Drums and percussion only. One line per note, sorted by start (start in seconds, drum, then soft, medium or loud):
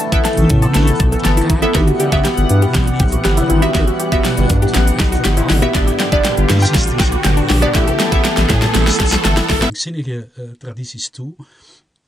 0.00 closed hi-hat medium
0.12 kick medium
0.12 closed hi-hat medium
0.25 snare medium
0.25 closed hi-hat medium
0.37 closed hi-hat medium
0.49 kick medium
0.49 closed hi-hat medium
0.62 closed hi-hat soft
0.74 snare medium
0.74 closed hi-hat medium
0.87 closed hi-hat medium
1.00 kick medium
1.00 closed hi-hat medium
1.12 closed hi-hat medium
1.25 snare medium
1.25 closed hi-hat medium
1.37 closed hi-hat medium
1.50 kick medium
1.50 closed hi-hat medium
1.62 closed hi-hat medium
1.75 kick loud
1.75 snare medium
1.75 closed hi-hat medium
1.87 closed hi-hat medium
2.00 closed hi-hat medium
2.12 kick medium
2.12 closed hi-hat medium
2.25 snare medium
2.25 closed hi-hat medium
2.37 closed hi-hat medium
2.49 closed hi-hat medium
2.62 closed hi-hat soft
2.74 kick loud
2.74 snare medium
2.74 closed hi-hat medium
2.87 closed hi-hat medium
3.00 kick medium
3.00 closed hi-hat medium
3.12 closed hi-hat medium
3.25 snare medium
3.25 closed hi-hat medium
3.37 closed hi-hat medium
3.50 closed hi-hat medium
3.62 closed hi-hat soft
3.75 kick loud
3.75 snare medium
3.75 closed hi-hat medium
3.87 closed hi-hat medium
4.00 closed hi-hat medium
4.12 kick loud
4.12 closed hi-hat medium
4.25 snare medium
4.25 closed hi-hat medium
4.37 closed hi-hat medium
4.50 kick medium
4.50 closed hi-hat medium
4.62 closed hi-hat medium
4.74 snare medium
4.74 closed hi-hat loud
4.87 closed hi-hat medium
5.00 kick loud
5.00 snare medium
5.00 closed hi-hat medium
5.12 closed hi-hat medium
5.25 snare medium
5.25 closed hi-hat medium
5.37 closed hi-hat medium
5.50 snare medium
5.50 open hi-hat medium
5.62 closed hi-hat medium
5.75 kick loud
5.75 snare medium
5.75 closed hi-hat medium
5.88 closed hi-hat medium
6.00 snare medium
6.00 closed hi-hat medium
6.12 kick loud
6.12 closed hi-hat medium
6.25 snare medium
6.25 closed hi-hat loud
6.37 closed hi-hat medium
6.49 snare medium
6.49 closed hi-hat medium
6.62 closed hi-hat soft
6.74 kick medium
6.74 snare medium
6.74 closed hi-hat loud
6.87 closed hi-hat medium
6.99 kick loud
6.99 snare loud
6.99 closed hi-hat medium
7.12 closed hi-hat medium
7.24 snare loud
7.24 closed hi-hat medium
7.37 closed hi-hat medium
7.50 snare loud
7.50 open hi-hat medium
7.62 closed hi-hat medium
7.75 kick loud
7.75 snare loud
7.75 closed hi-hat medium
7.87 closed hi-hat medium
8.00 snare loud
8.00 closed hi-hat medium
8.12 kick loud
8.12 closed hi-hat medium
8.25 snare loud
8.25 closed hi-hat medium
8.37 snare loud
8.37 closed hi-hat medium
8.49 kick loud
8.49 snare loud
8.49 closed hi-hat medium
8.62 snare loud
8.62 closed hi-hat medium
8.74 snare loud
8.74 closed hi-hat loud
8.87 snare loud
8.87 closed hi-hat medium
9.00 kick loud
9.00 snare loud
9.00 closed hi-hat medium
9.12 snare loud
9.12 closed hi-hat medium
9.25 snare loud
9.25 closed hi-hat medium
9.37 snare loud
9.37 closed hi-hat medium
9.50 kick medium
9.50 snare loud
9.50 open hi-hat medium
9.62 snare loud
9.62 closed hi-hat medium